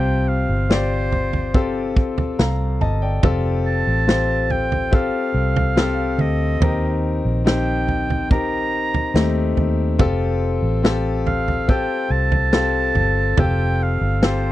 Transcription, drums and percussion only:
0.71 snare
1.12 floor tom
1.33 floor tom
1.54 kick
1.97 kick
2.18 floor tom
2.39 snare
2.81 floor tom
3.23 kick, floor tom
4.09 snare
4.50 floor tom
4.72 floor tom
4.93 kick
5.56 floor tom
5.77 snare
6.19 floor tom
6.62 floor tom
7.47 snare
7.88 floor tom
8.10 floor tom
8.31 kick, floor tom
8.94 floor tom
9.16 snare
9.57 floor tom
9.99 kick, floor tom
10.85 snare
11.27 floor tom
11.48 floor tom
11.69 kick
12.32 floor tom
12.53 snare
12.95 floor tom
13.38 floor tom
14.23 snare

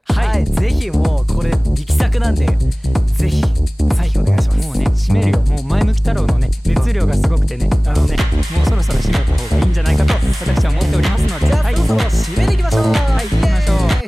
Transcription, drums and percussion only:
0.10 kick, shaker
0.22 shaker
0.33 shaker
0.46 shaker
0.57 kick, shaker
0.69 shaker
0.81 shaker
0.93 shaker
1.05 kick, shaker
1.17 shaker
1.29 shaker
1.41 shaker
1.52 kick, shaker
1.65 shaker
1.76 shaker
1.89 shaker
2.00 kick, shaker
2.12 shaker
2.24 shaker
2.36 shaker
2.48 kick, shaker
2.60 shaker
2.72 shaker
2.84 shaker
2.95 kick, shaker
3.08 shaker
3.19 shaker
3.31 shaker
3.43 kick, shaker
3.55 shaker
3.67 shaker
3.79 shaker
3.90 kick, shaker
4.03 shaker
4.14 shaker
4.27 shaker
4.38 kick, shaker
4.50 shaker
4.62 shaker
4.74 shaker
4.86 kick, shaker
4.98 shaker
5.10 shaker
5.22 shaker
5.33 kick, shaker
5.46 shaker
5.57 shaker
5.70 shaker
5.81 kick, shaker
5.93 shaker
6.05 shaker
6.17 shaker
6.29 kick, shaker
6.41 shaker
6.53 shaker
6.65 shaker
6.76 kick, shaker
6.89 shaker
7.00 shaker
7.13 shaker
7.24 kick, shaker
7.36 shaker
7.48 shaker
7.60 shaker
7.72 kick, shaker
7.84 shaker
7.95 open hi-hat, shaker
8.08 shaker
8.19 kick, clap, shaker
8.32 shaker
8.43 open hi-hat, shaker
8.55 shaker
8.67 kick, shaker
8.79 shaker
8.91 open hi-hat, shaker
9.03 shaker
9.14 kick, clap, shaker
9.27 shaker
9.38 open hi-hat, shaker
9.51 shaker
9.62 kick, shaker
9.74 shaker
9.86 open hi-hat, shaker
9.98 shaker
10.10 kick, clap, shaker
10.22 shaker
10.33 open hi-hat, shaker
10.46 shaker
10.57 kick, shaker
10.70 shaker
10.81 open hi-hat, shaker
10.93 shaker
11.05 kick, clap, shaker
11.17 shaker
11.29 open hi-hat, shaker
11.41 shaker
11.52 kick, shaker
11.65 shaker
11.76 open hi-hat, shaker
11.89 shaker
12.00 kick, clap, shaker
12.12 shaker
12.24 open hi-hat, shaker
12.36 shaker
12.48 kick, shaker
12.60 shaker
12.71 open hi-hat, shaker
12.84 shaker
12.95 kick, clap, shaker
13.08 shaker
13.19 open hi-hat, shaker
13.31 shaker
13.43 kick, shaker
13.55 shaker
13.67 open hi-hat, shaker
13.79 shaker
13.90 kick, clap, shaker

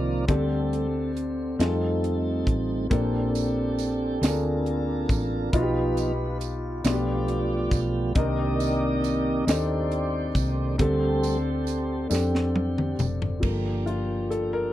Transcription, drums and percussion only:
0.28 kick, closed hi-hat
0.73 closed hi-hat
1.17 closed hi-hat
1.60 snare, closed hi-hat
2.04 closed hi-hat
2.47 kick, closed hi-hat
2.91 kick, closed hi-hat
3.35 closed hi-hat, tambourine
3.79 closed hi-hat, tambourine
4.23 snare, closed hi-hat, tambourine
4.66 closed hi-hat
5.09 kick, closed hi-hat, tambourine
5.53 kick, closed hi-hat
5.97 closed hi-hat, tambourine
6.41 closed hi-hat, tambourine
6.84 snare, closed hi-hat, tambourine
7.28 closed hi-hat
7.71 kick, closed hi-hat, tambourine
8.15 kick, closed hi-hat
8.60 closed hi-hat, tambourine
9.04 closed hi-hat, tambourine
9.48 snare, closed hi-hat, tambourine
9.92 closed hi-hat
10.35 kick, closed hi-hat, tambourine
10.79 kick, closed hi-hat
11.23 closed hi-hat, tambourine
11.67 closed hi-hat, tambourine
12.11 snare, tambourine
12.35 snare
12.55 high tom
12.78 mid tom
12.99 mid tom, tambourine
13.22 floor tom
13.43 kick, crash
13.87 closed hi-hat
14.32 closed hi-hat

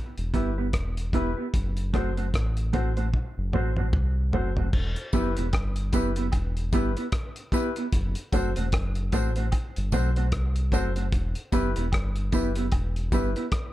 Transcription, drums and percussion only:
0.18 closed hi-hat
0.34 kick, closed hi-hat
0.73 kick, cross-stick, closed hi-hat
0.97 closed hi-hat
1.13 kick, closed hi-hat
1.54 kick, closed hi-hat
1.77 closed hi-hat
1.94 kick, cross-stick, closed hi-hat
2.17 closed hi-hat
2.34 kick, cross-stick, closed hi-hat
2.57 closed hi-hat
2.73 kick, closed hi-hat
2.97 closed hi-hat
3.14 kick, high tom
3.53 mid tom
3.77 mid tom
3.93 kick, mid tom
4.33 floor tom
4.57 floor tom
4.73 kick, crash
4.96 closed hi-hat
5.13 kick, closed hi-hat, tambourine
5.37 closed hi-hat
5.53 kick, cross-stick, closed hi-hat, high woodblock
5.76 closed hi-hat
5.93 kick, closed hi-hat, tambourine
6.16 closed hi-hat
6.32 kick, closed hi-hat, high woodblock
6.57 closed hi-hat
6.72 kick, closed hi-hat, tambourine
6.97 closed hi-hat
7.12 kick, cross-stick, closed hi-hat
7.36 closed hi-hat
7.52 kick, closed hi-hat, tambourine
7.76 closed hi-hat
7.92 kick, closed hi-hat
8.15 closed hi-hat
8.33 kick, closed hi-hat, tambourine
8.56 closed hi-hat
8.72 kick, cross-stick, closed hi-hat, high woodblock
8.95 closed hi-hat
9.12 kick, closed hi-hat, tambourine
9.36 closed hi-hat
9.52 kick, closed hi-hat, high woodblock
9.76 closed hi-hat
9.92 kick, closed hi-hat, tambourine
10.16 closed hi-hat
10.32 kick, cross-stick, closed hi-hat
10.56 closed hi-hat
10.72 kick, closed hi-hat, tambourine
10.96 closed hi-hat
11.12 kick, closed hi-hat
11.35 closed hi-hat
11.52 kick, closed hi-hat, tambourine
11.76 closed hi-hat
11.92 kick, cross-stick, closed hi-hat, high woodblock
12.16 closed hi-hat
12.32 kick, closed hi-hat, tambourine
12.55 closed hi-hat
12.72 kick, closed hi-hat, high woodblock
12.96 closed hi-hat
13.12 kick, closed hi-hat, tambourine
13.36 closed hi-hat
13.52 kick, cross-stick, closed hi-hat

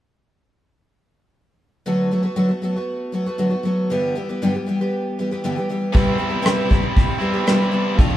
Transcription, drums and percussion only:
5.95 kick, open hi-hat
6.45 cross-stick, open hi-hat
6.71 kick
6.96 kick, open hi-hat
7.47 cross-stick, open hi-hat
7.99 kick, open hi-hat

